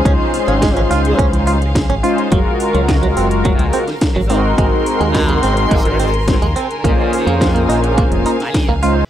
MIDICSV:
0, 0, Header, 1, 6, 480
1, 0, Start_track
1, 0, Key_signature, -5, "minor"
1, 0, Tempo, 566038
1, 45, Time_signature, 4, 2, 24, 8
1, 7673, End_track
2, 0, Start_track
2, 0, Title_t, "Violin section"
2, 0, Program_c, 0, 48
2, 0, Note_on_c, 0, 68, 82
2, 0, Note_on_c, 0, 77, 77
2, 0, Note_on_c, 0, 84, 75
2, 1930, Note_off_c, 0, 68, 0
2, 1944, Note_off_c, 0, 84, 0
2, 1968, Note_on_c, 0, 70, 85
2, 3610, Note_off_c, 0, 77, 0
2, 3642, Note_on_c, 0, 84, 97
2, 3643, Note_on_c, 0, 80, 76
2, 5782, Note_off_c, 0, 84, 0
2, 5801, Note_on_c, 0, 77, 77
2, 7453, Note_off_c, 0, 70, 0
2, 7485, Note_on_c, 0, 72, 87
2, 7673, Note_off_c, 0, 72, 0
2, 7673, Note_off_c, 0, 77, 0
2, 7673, Note_off_c, 0, 80, 0
2, 7673, End_track
3, 0, Start_track
3, 0, Title_t, "Analog polysynth"
3, 0, Program_c, 1, 90
3, 34, Note_on_c, 1, 56, 78
3, 38, Note_on_c, 1, 61, 75
3, 42, Note_on_c, 1, 63, 75
3, 45, Note_on_c, 1, 65, 72
3, 51, Note_on_c, 1, 72, 91
3, 1331, Note_off_c, 1, 56, 0
3, 1333, Note_off_c, 1, 61, 0
3, 1335, Note_off_c, 1, 63, 0
3, 1336, Note_off_c, 1, 65, 0
3, 1339, Note_off_c, 1, 72, 0
3, 1721, Note_on_c, 1, 56, 89
3, 1724, Note_on_c, 1, 61, 78
3, 1725, Note_on_c, 1, 63, 78
3, 1725, Note_on_c, 1, 65, 78
3, 1729, Note_on_c, 1, 72, 92
3, 1934, Note_off_c, 1, 56, 0
3, 1935, Note_off_c, 1, 61, 0
3, 1936, Note_off_c, 1, 63, 0
3, 1936, Note_off_c, 1, 65, 0
3, 1938, Note_off_c, 1, 72, 0
3, 1958, Note_on_c, 1, 56, 83
3, 1968, Note_on_c, 1, 65, 75
3, 1972, Note_on_c, 1, 66, 78
3, 1977, Note_on_c, 1, 70, 92
3, 3253, Note_off_c, 1, 56, 0
3, 3258, Note_off_c, 1, 65, 0
3, 3259, Note_off_c, 1, 66, 0
3, 3262, Note_off_c, 1, 70, 0
3, 3642, Note_on_c, 1, 56, 84
3, 3645, Note_on_c, 1, 60, 74
3, 3647, Note_on_c, 1, 66, 80
3, 3648, Note_on_c, 1, 63, 77
3, 3648, Note_on_c, 1, 70, 95
3, 3855, Note_off_c, 1, 56, 0
3, 3856, Note_off_c, 1, 60, 0
3, 3857, Note_off_c, 1, 66, 0
3, 3858, Note_off_c, 1, 63, 0
3, 3858, Note_off_c, 1, 70, 0
3, 3873, Note_on_c, 1, 56, 79
3, 3879, Note_on_c, 1, 60, 75
3, 3884, Note_on_c, 1, 63, 74
3, 3886, Note_on_c, 1, 66, 74
3, 3891, Note_on_c, 1, 70, 88
3, 5170, Note_off_c, 1, 56, 0
3, 5173, Note_off_c, 1, 60, 0
3, 5176, Note_off_c, 1, 63, 0
3, 5177, Note_off_c, 1, 66, 0
3, 5179, Note_off_c, 1, 70, 0
3, 5320, Note_on_c, 1, 56, 90
3, 5321, Note_on_c, 1, 60, 88
3, 5323, Note_on_c, 1, 63, 85
3, 5325, Note_on_c, 1, 66, 87
3, 5327, Note_on_c, 1, 72, 98
3, 5381, Note_off_c, 1, 56, 0
3, 5382, Note_off_c, 1, 60, 0
3, 5383, Note_off_c, 1, 63, 0
3, 5384, Note_off_c, 1, 66, 0
3, 5385, Note_off_c, 1, 72, 0
3, 5796, Note_on_c, 1, 58, 80
3, 5802, Note_on_c, 1, 61, 72
3, 5804, Note_on_c, 1, 65, 76
3, 5809, Note_on_c, 1, 68, 78
3, 5814, Note_on_c, 1, 72, 91
3, 7092, Note_off_c, 1, 58, 0
3, 7095, Note_off_c, 1, 61, 0
3, 7095, Note_off_c, 1, 65, 0
3, 7098, Note_off_c, 1, 68, 0
3, 7101, Note_off_c, 1, 72, 0
3, 7482, Note_on_c, 1, 56, 84
3, 7486, Note_on_c, 1, 61, 78
3, 7487, Note_on_c, 1, 63, 79
3, 7490, Note_on_c, 1, 65, 82
3, 7492, Note_on_c, 1, 72, 93
3, 7673, Note_off_c, 1, 56, 0
3, 7673, Note_off_c, 1, 61, 0
3, 7673, Note_off_c, 1, 63, 0
3, 7673, Note_off_c, 1, 65, 0
3, 7673, Note_off_c, 1, 72, 0
3, 7673, End_track
4, 0, Start_track
4, 0, Title_t, "Clean electric guitar"
4, 0, Program_c, 2, 27
4, 45, Note_on_c, 2, 61, 82
4, 105, Note_off_c, 2, 61, 0
4, 407, Note_on_c, 2, 61, 71
4, 466, Note_off_c, 2, 61, 0
4, 528, Note_on_c, 2, 56, 86
4, 587, Note_off_c, 2, 56, 0
4, 651, Note_on_c, 2, 61, 75
4, 684, Note_off_c, 2, 61, 0
4, 769, Note_on_c, 2, 65, 75
4, 857, Note_off_c, 2, 65, 0
4, 1006, Note_on_c, 2, 61, 82
4, 1066, Note_off_c, 2, 61, 0
4, 1248, Note_on_c, 2, 65, 79
4, 1282, Note_off_c, 2, 65, 0
4, 1608, Note_on_c, 2, 61, 80
4, 1643, Note_off_c, 2, 61, 0
4, 1724, Note_on_c, 2, 65, 73
4, 1815, Note_off_c, 2, 65, 0
4, 1965, Note_on_c, 2, 54, 83
4, 2025, Note_off_c, 2, 54, 0
4, 2329, Note_on_c, 2, 54, 72
4, 2387, Note_off_c, 2, 54, 0
4, 2446, Note_on_c, 2, 49, 84
4, 2505, Note_off_c, 2, 49, 0
4, 2567, Note_on_c, 2, 54, 74
4, 2602, Note_off_c, 2, 54, 0
4, 2687, Note_on_c, 2, 60, 77
4, 2776, Note_off_c, 2, 60, 0
4, 2929, Note_on_c, 2, 54, 86
4, 2987, Note_off_c, 2, 54, 0
4, 3167, Note_on_c, 2, 60, 83
4, 3202, Note_off_c, 2, 60, 0
4, 3528, Note_on_c, 2, 54, 81
4, 3562, Note_off_c, 2, 54, 0
4, 3645, Note_on_c, 2, 60, 72
4, 3735, Note_off_c, 2, 60, 0
4, 3888, Note_on_c, 2, 56, 85
4, 3946, Note_off_c, 2, 56, 0
4, 4245, Note_on_c, 2, 56, 74
4, 4305, Note_off_c, 2, 56, 0
4, 4364, Note_on_c, 2, 51, 83
4, 4424, Note_off_c, 2, 51, 0
4, 4486, Note_on_c, 2, 56, 78
4, 4521, Note_off_c, 2, 56, 0
4, 4606, Note_on_c, 2, 60, 76
4, 4696, Note_off_c, 2, 60, 0
4, 4843, Note_on_c, 2, 56, 80
4, 4904, Note_off_c, 2, 56, 0
4, 5085, Note_on_c, 2, 60, 78
4, 5121, Note_off_c, 2, 60, 0
4, 5446, Note_on_c, 2, 56, 78
4, 5481, Note_off_c, 2, 56, 0
4, 5562, Note_on_c, 2, 60, 76
4, 5654, Note_off_c, 2, 60, 0
4, 5802, Note_on_c, 2, 58, 82
4, 5863, Note_off_c, 2, 58, 0
4, 6163, Note_on_c, 2, 58, 71
4, 6224, Note_off_c, 2, 58, 0
4, 6284, Note_on_c, 2, 53, 81
4, 6345, Note_off_c, 2, 53, 0
4, 6401, Note_on_c, 2, 58, 72
4, 6439, Note_off_c, 2, 58, 0
4, 6521, Note_on_c, 2, 63, 77
4, 6613, Note_off_c, 2, 63, 0
4, 6762, Note_on_c, 2, 58, 81
4, 6823, Note_off_c, 2, 58, 0
4, 7005, Note_on_c, 2, 63, 79
4, 7041, Note_off_c, 2, 63, 0
4, 7366, Note_on_c, 2, 58, 77
4, 7402, Note_off_c, 2, 58, 0
4, 7485, Note_on_c, 2, 65, 74
4, 7575, Note_off_c, 2, 65, 0
4, 7673, End_track
5, 0, Start_track
5, 0, Title_t, "Fingered electric bass"
5, 0, Program_c, 3, 33
5, 44, Note_on_c, 3, 37, 101
5, 141, Note_off_c, 3, 37, 0
5, 405, Note_on_c, 3, 32, 91
5, 727, Note_off_c, 3, 32, 0
5, 766, Note_on_c, 3, 37, 83
5, 958, Note_off_c, 3, 37, 0
5, 1004, Note_on_c, 3, 37, 84
5, 1567, Note_off_c, 3, 37, 0
5, 1604, Note_on_c, 3, 32, 92
5, 1701, Note_off_c, 3, 32, 0
5, 1966, Note_on_c, 3, 30, 96
5, 2062, Note_off_c, 3, 30, 0
5, 2326, Note_on_c, 3, 37, 93
5, 2648, Note_off_c, 3, 37, 0
5, 2686, Note_on_c, 3, 30, 86
5, 3008, Note_off_c, 3, 30, 0
5, 3043, Note_on_c, 3, 37, 99
5, 3141, Note_off_c, 3, 37, 0
5, 3525, Note_on_c, 3, 32, 88
5, 3847, Note_off_c, 3, 32, 0
5, 3882, Note_on_c, 3, 32, 102
5, 3980, Note_off_c, 3, 32, 0
5, 4243, Note_on_c, 3, 39, 91
5, 4566, Note_off_c, 3, 39, 0
5, 4605, Note_on_c, 3, 32, 83
5, 4798, Note_off_c, 3, 32, 0
5, 4844, Note_on_c, 3, 32, 83
5, 5407, Note_off_c, 3, 32, 0
5, 5444, Note_on_c, 3, 39, 90
5, 5541, Note_off_c, 3, 39, 0
5, 5804, Note_on_c, 3, 34, 98
5, 5901, Note_off_c, 3, 34, 0
5, 6161, Note_on_c, 3, 41, 92
5, 6485, Note_off_c, 3, 41, 0
5, 6522, Note_on_c, 3, 34, 87
5, 6846, Note_off_c, 3, 34, 0
5, 6880, Note_on_c, 3, 29, 100
5, 6979, Note_off_c, 3, 29, 0
5, 7364, Note_on_c, 3, 37, 92
5, 7673, Note_off_c, 3, 37, 0
5, 7673, End_track
6, 0, Start_track
6, 0, Title_t, "Drums"
6, 45, Note_on_c, 9, 36, 127
6, 47, Note_on_c, 9, 42, 74
6, 129, Note_off_c, 9, 36, 0
6, 132, Note_off_c, 9, 42, 0
6, 287, Note_on_c, 9, 46, 111
6, 372, Note_off_c, 9, 46, 0
6, 408, Note_on_c, 9, 42, 39
6, 493, Note_off_c, 9, 42, 0
6, 525, Note_on_c, 9, 36, 108
6, 528, Note_on_c, 9, 42, 79
6, 531, Note_on_c, 9, 38, 125
6, 610, Note_off_c, 9, 36, 0
6, 613, Note_off_c, 9, 42, 0
6, 616, Note_off_c, 9, 38, 0
6, 649, Note_on_c, 9, 42, 37
6, 734, Note_off_c, 9, 42, 0
6, 770, Note_on_c, 9, 46, 108
6, 772, Note_on_c, 9, 38, 40
6, 854, Note_off_c, 9, 46, 0
6, 857, Note_off_c, 9, 38, 0
6, 890, Note_on_c, 9, 42, 53
6, 975, Note_off_c, 9, 42, 0
6, 1005, Note_on_c, 9, 36, 119
6, 1011, Note_on_c, 9, 42, 79
6, 1090, Note_off_c, 9, 36, 0
6, 1095, Note_off_c, 9, 42, 0
6, 1131, Note_on_c, 9, 42, 53
6, 1216, Note_off_c, 9, 42, 0
6, 1247, Note_on_c, 9, 46, 104
6, 1332, Note_off_c, 9, 46, 0
6, 1372, Note_on_c, 9, 42, 38
6, 1457, Note_off_c, 9, 42, 0
6, 1486, Note_on_c, 9, 36, 114
6, 1489, Note_on_c, 9, 42, 82
6, 1491, Note_on_c, 9, 38, 127
6, 1571, Note_off_c, 9, 36, 0
6, 1574, Note_off_c, 9, 42, 0
6, 1576, Note_off_c, 9, 38, 0
6, 1609, Note_on_c, 9, 42, 36
6, 1694, Note_off_c, 9, 42, 0
6, 1728, Note_on_c, 9, 46, 104
6, 1813, Note_off_c, 9, 46, 0
6, 1850, Note_on_c, 9, 42, 39
6, 1935, Note_off_c, 9, 42, 0
6, 1965, Note_on_c, 9, 42, 76
6, 1966, Note_on_c, 9, 36, 127
6, 2050, Note_off_c, 9, 42, 0
6, 2051, Note_off_c, 9, 36, 0
6, 2205, Note_on_c, 9, 46, 113
6, 2290, Note_off_c, 9, 46, 0
6, 2329, Note_on_c, 9, 42, 36
6, 2413, Note_off_c, 9, 42, 0
6, 2446, Note_on_c, 9, 36, 112
6, 2447, Note_on_c, 9, 42, 78
6, 2450, Note_on_c, 9, 38, 119
6, 2531, Note_off_c, 9, 36, 0
6, 2532, Note_off_c, 9, 42, 0
6, 2535, Note_off_c, 9, 38, 0
6, 2568, Note_on_c, 9, 42, 35
6, 2653, Note_off_c, 9, 42, 0
6, 2686, Note_on_c, 9, 46, 114
6, 2771, Note_off_c, 9, 46, 0
6, 2807, Note_on_c, 9, 42, 52
6, 2892, Note_off_c, 9, 42, 0
6, 2925, Note_on_c, 9, 42, 74
6, 2926, Note_on_c, 9, 36, 124
6, 3010, Note_off_c, 9, 42, 0
6, 3011, Note_off_c, 9, 36, 0
6, 3045, Note_on_c, 9, 42, 50
6, 3130, Note_off_c, 9, 42, 0
6, 3163, Note_on_c, 9, 46, 112
6, 3248, Note_off_c, 9, 46, 0
6, 3287, Note_on_c, 9, 42, 34
6, 3289, Note_on_c, 9, 38, 36
6, 3371, Note_off_c, 9, 42, 0
6, 3374, Note_off_c, 9, 38, 0
6, 3403, Note_on_c, 9, 42, 78
6, 3405, Note_on_c, 9, 36, 111
6, 3406, Note_on_c, 9, 38, 127
6, 3488, Note_off_c, 9, 42, 0
6, 3490, Note_off_c, 9, 36, 0
6, 3490, Note_off_c, 9, 38, 0
6, 3643, Note_on_c, 9, 46, 113
6, 3728, Note_off_c, 9, 46, 0
6, 3884, Note_on_c, 9, 36, 121
6, 3886, Note_on_c, 9, 42, 72
6, 3969, Note_off_c, 9, 36, 0
6, 3971, Note_off_c, 9, 42, 0
6, 4124, Note_on_c, 9, 46, 111
6, 4209, Note_off_c, 9, 46, 0
6, 4247, Note_on_c, 9, 42, 35
6, 4331, Note_off_c, 9, 42, 0
6, 4363, Note_on_c, 9, 36, 109
6, 4363, Note_on_c, 9, 42, 75
6, 4366, Note_on_c, 9, 38, 114
6, 4448, Note_off_c, 9, 36, 0
6, 4448, Note_off_c, 9, 42, 0
6, 4451, Note_off_c, 9, 38, 0
6, 4483, Note_on_c, 9, 42, 35
6, 4568, Note_off_c, 9, 42, 0
6, 4604, Note_on_c, 9, 46, 109
6, 4606, Note_on_c, 9, 38, 36
6, 4688, Note_off_c, 9, 46, 0
6, 4691, Note_off_c, 9, 38, 0
6, 4723, Note_on_c, 9, 42, 51
6, 4807, Note_off_c, 9, 42, 0
6, 4843, Note_on_c, 9, 36, 127
6, 4844, Note_on_c, 9, 42, 74
6, 4927, Note_off_c, 9, 36, 0
6, 4929, Note_off_c, 9, 42, 0
6, 4963, Note_on_c, 9, 42, 49
6, 5047, Note_off_c, 9, 42, 0
6, 5084, Note_on_c, 9, 46, 111
6, 5168, Note_off_c, 9, 46, 0
6, 5204, Note_on_c, 9, 42, 34
6, 5289, Note_off_c, 9, 42, 0
6, 5322, Note_on_c, 9, 42, 73
6, 5323, Note_on_c, 9, 36, 110
6, 5325, Note_on_c, 9, 38, 119
6, 5407, Note_off_c, 9, 42, 0
6, 5408, Note_off_c, 9, 36, 0
6, 5410, Note_off_c, 9, 38, 0
6, 5446, Note_on_c, 9, 42, 35
6, 5531, Note_off_c, 9, 42, 0
6, 5564, Note_on_c, 9, 46, 107
6, 5648, Note_off_c, 9, 46, 0
6, 5687, Note_on_c, 9, 42, 35
6, 5772, Note_off_c, 9, 42, 0
6, 5803, Note_on_c, 9, 36, 123
6, 5807, Note_on_c, 9, 42, 73
6, 5888, Note_off_c, 9, 36, 0
6, 5891, Note_off_c, 9, 42, 0
6, 6046, Note_on_c, 9, 46, 104
6, 6131, Note_off_c, 9, 46, 0
6, 6169, Note_on_c, 9, 42, 35
6, 6253, Note_off_c, 9, 42, 0
6, 6284, Note_on_c, 9, 36, 108
6, 6289, Note_on_c, 9, 42, 78
6, 6291, Note_on_c, 9, 38, 110
6, 6368, Note_off_c, 9, 36, 0
6, 6374, Note_off_c, 9, 42, 0
6, 6376, Note_off_c, 9, 38, 0
6, 6409, Note_on_c, 9, 42, 35
6, 6494, Note_off_c, 9, 42, 0
6, 6526, Note_on_c, 9, 46, 103
6, 6611, Note_off_c, 9, 46, 0
6, 6645, Note_on_c, 9, 42, 50
6, 6730, Note_off_c, 9, 42, 0
6, 6765, Note_on_c, 9, 36, 116
6, 6765, Note_on_c, 9, 42, 78
6, 6850, Note_off_c, 9, 36, 0
6, 6850, Note_off_c, 9, 42, 0
6, 6883, Note_on_c, 9, 42, 49
6, 6968, Note_off_c, 9, 42, 0
6, 7002, Note_on_c, 9, 46, 109
6, 7087, Note_off_c, 9, 46, 0
6, 7125, Note_on_c, 9, 42, 36
6, 7127, Note_on_c, 9, 38, 35
6, 7209, Note_off_c, 9, 42, 0
6, 7212, Note_off_c, 9, 38, 0
6, 7245, Note_on_c, 9, 36, 103
6, 7245, Note_on_c, 9, 42, 79
6, 7248, Note_on_c, 9, 38, 112
6, 7330, Note_off_c, 9, 36, 0
6, 7330, Note_off_c, 9, 42, 0
6, 7332, Note_off_c, 9, 38, 0
6, 7485, Note_on_c, 9, 46, 99
6, 7570, Note_off_c, 9, 46, 0
6, 7673, End_track
0, 0, End_of_file